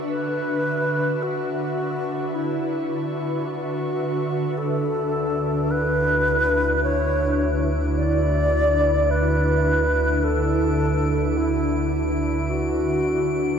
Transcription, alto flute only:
X:1
M:4/4
L:1/16
Q:1/4=53
K:D
V:1 name="Alto flute"
B4 F4 E2 E2 F4 | A4 B4 c3 z d4 | B4 A4 E2 E2 F4 |]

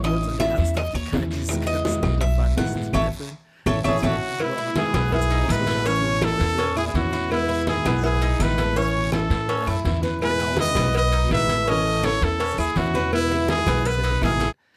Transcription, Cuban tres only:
X:1
M:4/4
L:1/8
Q:1/4=165
K:E
V:1 name="Cuban tres"
d2 e2 d c z2 | z d3 e2 f2 | [Ace] z3 [Ace] [Ace] [Ace] z | z E2 B,2 D2 A |
C2 A2 C E2 B- | B E2 B,2 D2 A | C2 A2 C E2 B- | B E2 B,2 D2 A |
C2 A2 C E2 B- | B E2 B,2 D2 A |]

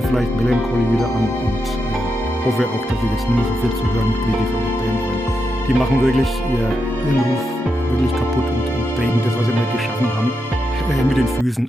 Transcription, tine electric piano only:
X:1
M:4/4
L:1/8
Q:"Swing 16ths" 1/4=63
K:Eblyd
V:1 name="Tine electric piano"
[B,CFG] [B,CF^FG]4 z2 [B,C=FGA]- | [B,CFGA] [B,CFA]4 z [B,_DF_G]2 | [CDFA] [CDFA]4 z2 [CDFA] |]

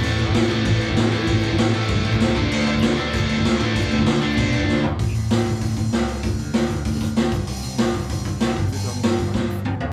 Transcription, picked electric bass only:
X:1
M:4/4
L:1/8
Q:1/4=193
K:D
V:1 name="Picked electric bass" clef=bass
A,,, A,,, A,,, A,,, A,,, A,,, A,,, E,, | A,,, A,,, A,,, A,,, G,, A,,, C,, D,, | D,, D,, D,, D,, D,, D,, D,, A,, | D,, D,, D,, D,, B,, D,, D,, G,,, |
A,,, A,,, A,,, A,,, A,,,2 C,,2 | D,, D,, D,, D,, D,,2 D,, =C,, | =C,, C,, C,, C,, C,,2 C,, G,,, | G,,, G,,, G,,, G,,, G,,,2 G,,, G,,, |]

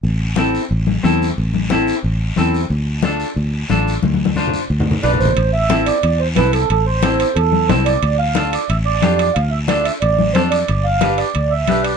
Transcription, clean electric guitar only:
X:1
M:4/4
L:1/8
Q:1/4=180
K:Am
V:1 name="Clean electric guitar"
z2 [CEA] z3 [CEA] z | z2 [CEA] z3 [CEA] z | z2 [DFA] z3 [DFA] z | z2 [DFc] z3 [DFB] z |
z2 [CEA] z3 [CEA] z | z2 [CEA] z3 [CEA] z | z2 [DFA] z3 [DFG] z | z2 [DFA] z3 [DFA] z |
z2 [DGB] z3 [DGB] z |]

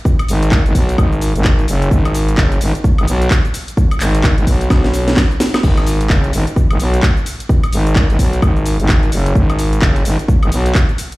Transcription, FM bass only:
X:1
M:4/4
L:1/16
Q:"Swing 16ths" 1/4=129
K:F#mix
V:1 name="FM bass" clef=bass
z2 G,,,3 G,,, B,,,2 G,,,3 G,,,3 F,,,2 | G,,,4 F,,,2 G,,, z2 G,,, B,,,2 z4 | z2 G,,,3 G,,, B,,,2 B,,,4 z4 | G,,,4 F,,,2 G,,, z2 G,,, B,,,2 z4 |
z2 G,,,3 G,,, B,,,2 G,,,3 G,,,3 F,,,2 | G,,,4 F,,,2 G,,, z2 G,,, B,,,2 z4 |]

